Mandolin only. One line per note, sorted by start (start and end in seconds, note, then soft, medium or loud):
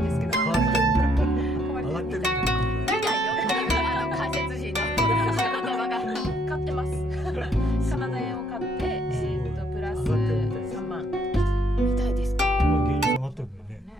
0.33 0.53 C6 loud
0.54 0.74 A5 medium
0.75 1.16 A5 loud
2.25 2.44 F#4 medium
2.47 2.88 F#4 loud
2.88 3.02 A4 loud
3.03 3.07 G#4 medium
3.07 3.50 A4 loud
3.49 3.70 F#4 medium
3.70 4.32 E4 loud
4.33 4.45 E4 medium
4.75 4.98 D4 medium
4.98 5.37 E4 loud
5.39 6.21 F#4 medium
12.39 13.02 G4 medium
13.03 13.16 A4 medium